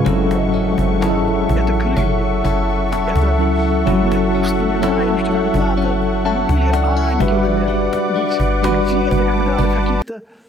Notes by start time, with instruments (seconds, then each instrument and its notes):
Already playing: analog synth pad C#6
0.05 808-style bass F#1, tine electric piano F#3 C#4 E4 A4, clean electric guitar F#3, analog synth pad A4 E5 F#5, cajon bass
0.31 cajon slap
0.54 clean electric guitar C#4, cajon slap
0.78 808-style bass F#1, cajon bass
1.00 tine electric piano F#3 C#4 E4 G#4, clean electric guitar C#4 E4 A4, cajon slap
1.10 tine electric piano A4
1.26 cajon slap
1.49 808-style bass A1, cajon bass
1.73 cajon slap
1.97 808-style bass F#1, clean electric guitar C#4, cajon bass
2.20 cajon slap
2.44 808-style bass F#1, clean electric guitar C#4 E4 A4, cajon bass
2.69 cajon slap
2.92 808-style bass E1, clean electric guitar E4, cajon slap
3.16 808-style bass C#2, cajon bass
3.38 tine electric piano F#3 C#4 E4 A4, cajon slap
3.86 808-style bass F#1, tine electric piano F#3 C#4 E4 F#4, clean electric guitar F#3, cajon bass
4.12 cajon slap
4.35 clean electric guitar C#4, cajon slap
4.58 cajon slap
4.81 tine electric piano F#3 C#4 E4 A4, clean electric guitar C#4 E4 A4, cajon slap
5.07 cajon slap
5.30 cajon slap
5.54 808-style bass F#1, cajon bass
5.77 clean electric guitar C#4, cajon slap
6.01 cajon slap
6.25 clean electric guitar C#4 E4 A4, tine electric piano A5, cajon slap
6.49 808-style bass C#2, cajon bass
6.73 clean electric guitar D4, tine electric piano F#5, cajon slap
6.96 clean electric guitar E4, cajon slap
7.19 808-style bass G1, tine electric piano G3 D4 F#4 B4 E5, clean electric guitar G3, analog synth pad B4 D5 D6, cajon bass
7.68 clean electric guitar G3, cajon slap
7.93 cajon slap
8.16 clean electric guitar D4, cajon slap
8.40 808-style bass G1, cajon bass
8.62 tine electric piano G3 D4 F#4 B4, clean electric guitar D4 F#4 B4, cajon slap
8.88 cajon slap
9.11 808-style bass G1, analog synth pad A5, cajon bass
9.35 cajon slap
9.59 808-style bass G1, clean electric guitar D4, cajon bass
9.82 cajon slap